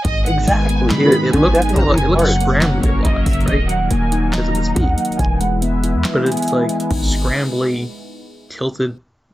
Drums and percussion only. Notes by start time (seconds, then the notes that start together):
0.05 kick, closed hi-hat
0.26 closed hi-hat
0.48 closed hi-hat
0.69 closed hi-hat
0.90 snare, clap, closed hi-hat
1.12 closed hi-hat
1.33 kick, closed hi-hat
1.55 closed hi-hat
1.62 closed hi-hat
1.69 closed hi-hat
1.76 kick, closed hi-hat
1.98 closed hi-hat
2.19 closed hi-hat
2.41 closed hi-hat
2.62 snare, clap, closed hi-hat
2.83 kick, closed hi-hat
3.05 kick, closed hi-hat
3.26 kick, closed hi-hat, open hi-hat
3.33 closed hi-hat
3.41 closed hi-hat
3.48 kick, closed hi-hat
3.69 closed hi-hat
3.91 closed hi-hat
4.12 closed hi-hat
4.33 snare, clap, closed hi-hat
4.55 closed hi-hat
4.76 kick, closed hi-hat
4.98 closed hi-hat
5.05 closed hi-hat
5.12 closed hi-hat
5.19 kick, closed hi-hat
5.41 closed hi-hat
5.62 closed hi-hat
5.84 closed hi-hat
6.05 snare, clap, closed hi-hat
6.26 closed hi-hat
6.32 closed hi-hat
6.37 closed hi-hat
6.42 closed hi-hat
6.48 closed hi-hat
6.69 closed hi-hat
6.80 closed hi-hat
6.91 kick, crash